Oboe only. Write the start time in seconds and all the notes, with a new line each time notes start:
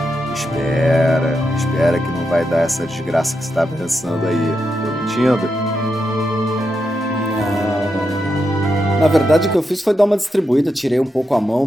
Already playing: D5
0.50 D5
1.41 C5
4.05 A4
5.35 E5
5.75 D5
6.58 C5
7.40 B4
8.65 F5
9.06 E5